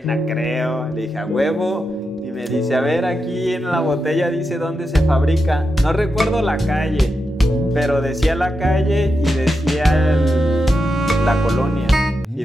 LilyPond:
<<
  \new Staff \with { instrumentName = "Tine electric piano" } { \time 6/8 \key aes \mixolydian \tempo 4. = 49 <ees ees' f' aes' des''>4 r8 <aes ees' ges' bes' c'' des''>4 r8 | <b, b e' a' cis''>4 r8 <d c' e' g' d''>4 r8 | <ees ees' f' aes' des''>4 r8 <aes ees' ges' bes' c'' des''>4 r8 | <b, b e' a' b' cis''>4 r8 <d c' e' g' d''>4 r8 |
<ees ees' f' aes' ees''>4 r8 <aes ees' ges' bes' des''>4 r8 | }
  \new Staff \with { instrumentName = "Tenor saxophone" } { \time 6/8 \key aes \mixolydian r2. | r2. | r2. | r2. |
c'4 des'4. ees'8 | }
  \new Staff \with { instrumentName = "Fingered electric bass" } { \clef bass \time 6/8 \key aes \mixolydian r2. | r2. | ees,4 bes,,8 aes,,8 bes,,8 c,8 | b,,4 cis,8 d,8 d,4 |
ees,4 bes,,8 aes,,8 bes,,8 c,8 | }
  \new DrumStaff \with { instrumentName = "Drums" } \drummode { \time 6/8 r4. r4. | r4. r4. | <hh bd>8 hh8 <hh bd>8 <hh ss>8 hh8 <hh bd>8 | <hh bd>8 hh8 <hh bd>8 r8. sn16 sn16 sn16 |
<hh bd>8 hh8 <hh bd>8 <hh ss>8 hh8 <hh bd>8 | }
>>